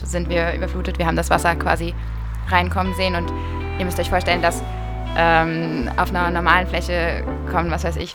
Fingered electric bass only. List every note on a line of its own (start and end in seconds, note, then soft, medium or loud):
0.00 1.33 C2 medium
1.36 1.73 D2 medium
1.73 2.44 A1 medium
2.47 2.80 E2 medium
2.85 4.29 E1 loud
4.33 5.40 A1 medium
5.81 7.26 C2 loud
7.30 7.62 D2 medium
7.67 8.01 D2 medium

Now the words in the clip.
sind wir überflutet. Wir haben das Wasser quasi reinkommen sehen und ihr müsst euch vorstellen, dass ähm, auf einer normalen Fläche kommen, was weiß ich,